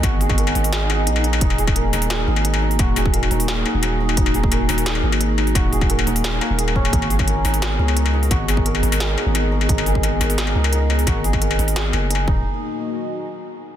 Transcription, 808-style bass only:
X:1
M:4/4
L:1/16
Q:1/4=174
K:Ebm
V:1 name="808-style bass" clef=bass
A,,,6 A,,,6 B,,,4 | E,,,6 E,,,4 A,,,6 | E,,,6 E,,,4 z E,,,4- E,,, | E,,,6 E,,,4 A,,,6 |
E,,,6 E,,,4 z E,,,4- E,,, | A,,,6 A,,,4 D,,6 | A,,,6 A,,,4 z A,,,4- A,,, | A,,,6 A,,,4 D,,6 |
A,,,6 A,,,4 G,,,4 E,,,2 | z16 |]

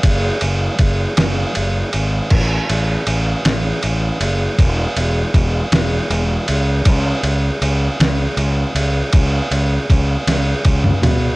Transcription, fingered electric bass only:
X:1
M:6/8
L:1/8
Q:3/8=53
K:C#phr
V:1 name="Fingered electric bass" clef=bass
F,,, F,,, F,,, F,,, F,,, G,,, | A,,, A,,, A,,, A,,, A,,, F,,, | E,,, E,,, E,,, E,,, E,,, C,, | C,, C,, C,, C,, C,, C,, |
C,, C,, C,, C,, C,, B,, |]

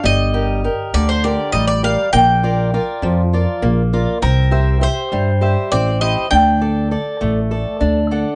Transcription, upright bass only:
X:1
M:7/8
L:1/8
Q:1/4=100
K:Gm
V:1 name="Upright bass" clef=bass
G,,,3 D,,2 A,,,2 | B,,,3 F,,2 B,,,2 | C,,3 G,,2 A,,,2 | D,,3 A,,,2 D,,2 |]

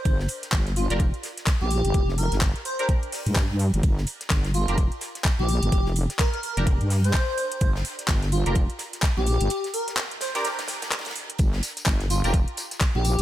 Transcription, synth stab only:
X:1
M:4/4
L:1/16
Q:"Swing 16ths" 1/4=127
K:Gm
V:1 name="Synth stab"
[DGB]6- [DGB] [DGB] z8 | z6 z [DGB]8- [DGB]- | [DGB]6- [DGB] [DGB] z8 | z6 z [DGB]8- [DGB]- |
[DGB]6- [DGB] [DGB] z8 | z6 z [DGB]8- [DGB]- | [DGB]6- [DGB] [DGB] z8 |]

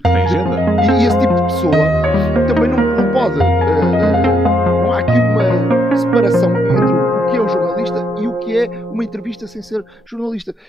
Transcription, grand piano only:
X:1
M:4/4
L:1/16
Q:1/4=143
K:Fm
V:1 name="Grand piano"
f2 a3 e2 f3 f6 | e3 d3 c4 B6 | f2 a3 e2 f3 f6 | e3 d3 c4 B2 c2 B2 |
A12 z4 | z16 |]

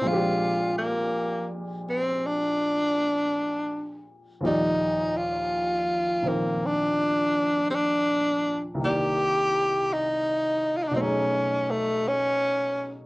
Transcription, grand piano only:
X:1
M:4/4
L:1/8
Q:"Swing" 1/4=55
K:Bblyd
V:1 name="Grand piano" clef=bass
[B,,F,_A,CDG]8 | [_E,,B,,F,G,d]3 [B,,_E,F,C]4- [B,,E,F,C] | [C,,C,_E,B,d]4 [=B,,^F,A,^C^D^G]4 |]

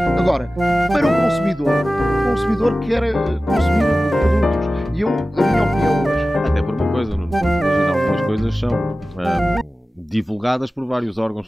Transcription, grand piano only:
X:1
M:3/4
L:1/8
Q:"Swing" 1/4=187
K:Gdor
V:1 name="Grand piano"
[D,G,CFB] z4 z | [C,F,B,EA] z3 [D,G,CFB] z | [D,G,CFB] z3 [D,G,CFB] z | [K:Fdor] z [E,A,DGc] z [D,G,CFB]3 |
z [D,G,CFB] z [F,B,EAd]3 | z [D,G,CFB] z [D,G,CFB]3 | [D,G,CFB] z2 [E,A,DGc]3 | [C,F,B,EA] z4 z |
z2 [E,A,DGc] z3 | [E,A,DGc] z4 z |]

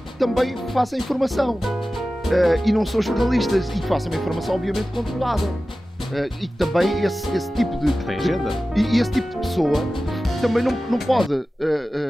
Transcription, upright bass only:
X:1
M:4/4
L:1/8
Q:"Swing" 1/4=192
K:Abmix
V:1 name="Upright bass" clef=bass
E,,2 G,, z A,, z E,,2 | D,,2 A,,2 D,,2 E,,2 | =D,,2 _D,,2 =B,,,2 _B,,,2 | A,,,2 G,,,2 B,,,2 A,,,2 |
C,,2 E,,2 F,,2 C, z | B,,2 A,, z G,,2 F,,2 | E,, z D,, z C,,2 B,,,2 | A,,,2 E,,2 F,, z (3=A,, F,, E,, |
A,,2 G,,2 E,,2 =G,,2 |]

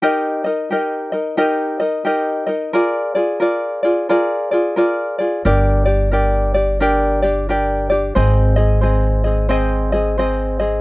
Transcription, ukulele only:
X:1
M:4/4
L:1/8
Q:"Swing" 1/4=89
K:Eb
V:1 name="Ukulele"
[EGBe] [EBe] [EGBe] [EBe] [EGBe] [EBe] [EGBe] [EBe] | [FABd] [FAd] [FABd] [FAd] [FABd] [FAd] [FABd] [FAd] | [DGBd] [DGd] [DGBd] [DGd] [DGBd] [DGd] [DGBd] [DGd] | [CAce] [CAe] [CAce] [CAe] [CAce] [CAe] [CAce] [CAe] |]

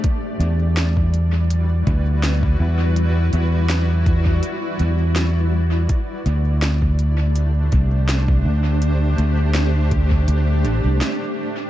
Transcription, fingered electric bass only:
X:1
M:4/4
L:1/16
Q:1/4=82
K:Em
V:1 name="Fingered electric bass" clef=bass
z2 E,,8 D,,4 E,,2- | E,,2 E,,6 z2 E,,6 | z2 D,,8 C,,4 D,,2- | D,,2 D,,6 D,,2 A,,, C,, z4 |]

